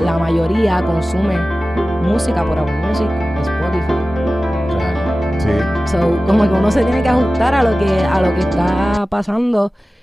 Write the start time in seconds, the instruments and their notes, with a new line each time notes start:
Already playing: kora A3 E4 A4 C5
0.00 sub bass D2, analog synth pad D3, felt piano F3 A3 C4 E5, kora D4, synth texture G5
0.17 kora E4, shaker
0.28 kora A3
0.34 analog synth pad C4
0.44 kora F4, shaker
0.55 kora A4, shaker
0.70 kora D4
0.77 felt piano F3, analog synth pad E5
0.81 felt piano A3 C4 E5, kora F4
0.97 kora A4, shaker
1.08 analog synth pad F3, kora A4, shaker
1.24 kora D4
1.29 analog synth pad D5
1.34 kora G4
1.50 kora F4, shaker
1.61 kora A4, shaker
1.75 felt piano F3 A3 C4 G4, kora F4
1.88 kora F4
2.04 kora C4, shaker
2.12 felt piano F3 A3 C4, kora D4, shaker
2.16 felt piano E5
2.30 kora E4, shaker
2.41 kora A3
2.56 kora F4, shaker
2.67 kora A4, shaker
2.83 kora D4, shaker
2.91 felt piano F3 A3 C4 E5, kora F4
3.09 kora A4, shaker
3.20 kora A4, shaker
3.36 kora D4, shaker
3.47 kora G4
3.62 kora F4, shaker
3.73 kora A4, shaker
3.88 felt piano F3 A3 C4 G4, kora F4, shaker
4.00 kora F4
4.16 kora C4, shaker
4.25 felt piano F3 A3 C4 E5, kora D4, shaker
4.42 kora E4, shaker
4.53 kora A3
4.69 kora F4, shaker
4.80 kora A4, shaker
4.95 kora D4, shaker
5.04 felt piano F3 A3 C4, kora F4
5.08 felt piano E5
5.22 kora A4, shaker
5.33 kora A4, shaker
5.48 kora D4, shaker
5.59 kora G4
5.75 kora F4, shaker
5.86 kora A4, shaker
6.00 felt piano F3 A3 C4 G4, kora F4, shaker
6.12 kora F4
6.28 kora C4, shaker
6.37 felt piano F3 A3 C4 E5, kora D4, shaker
6.54 kora E4, shaker
6.65 kora A3
6.81 kora F4, shaker
6.92 kora A4, shaker
7.08 kora D4, shaker
7.17 felt piano F3 A3 C4, kora F4
7.21 felt piano E5
7.34 kora A4, shaker
7.45 kora A4, shaker
7.61 kora D4, shaker
7.72 kora F4
7.87 kora D4, shaker
7.98 kora D4, shaker
8.14 kora A3, shaker
8.24 felt piano F3 A3 C4 E4, kora A4
8.41 kora D4, shaker
8.49 sub bass C2, analog synth pad C3, felt piano E3 G3 C4, kora D4, shaker
8.53 felt piano D4
8.67 kora E4, shaker
8.78 kora A3
8.93 kora E4, shaker